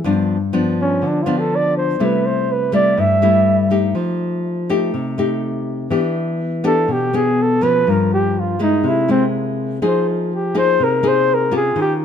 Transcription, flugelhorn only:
0.81 C#4
1.07 D4
1.23 F4
1.39 A4
1.56 D5
1.77 C5
2.05 B4
2.26 C5
2.52 B4
2.75 D5
3.00 E5
6.67 A4
6.92 G4
7.16 G#4
7.42 A4
7.63 B4
7.90 A#4
8.14 G4
8.39 F4
8.62 D#4
8.88 E4
9.11 C4
9.87 C5
10.10 D#4
10.35 G4
10.58 C5
10.84 A#4
11.08 C5
11.34 A#4
11.57 G#4
11.82 G4

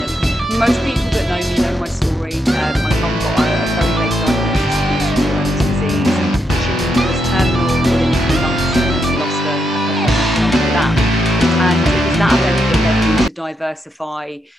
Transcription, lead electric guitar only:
Already playing: E5
0.24 E5
0.39 D5
0.55 D5
0.70 E4
2.48 G5
2.63 F5
2.77 G5
3.38 G5
3.81 E5
3.97 D5
4.12 C5
4.27 G4
6.97 E5
7.42 E5
7.55 D5
7.70 D5
7.84 E4
8.30 F5
8.73 G5
8.90 E5
9.04 D5
9.17 B4

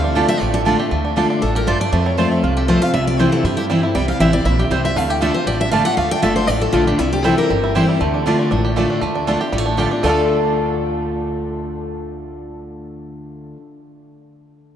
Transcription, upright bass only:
Already playing: D2
0.41 A1
0.92 D2
1.43 A1
1.93 F2
2.43 C2
2.94 C2
3.44 G2
3.95 C2
4.20 A1
4.45 A#1
4.70 C2
4.96 D2
5.46 A1
5.97 D2
6.23 G1
6.48 A1
6.73 A#1
6.99 C2
7.50 G1
8.01 D2
8.51 A1
9.02 D2
9.53 A1
10.03 D2

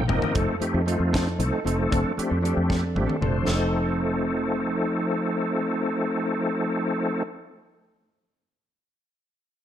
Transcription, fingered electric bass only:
0.10 F1
0.35 F1
0.61 muted fingered electric bass stroke
0.74 F2
1.00 F2
1.39 C2
1.65 F1
1.93 F1
2.18 muted fingered electric bass stroke
2.31 F2
2.57 F2
2.95 A1
3.22 F1
3.47 F1

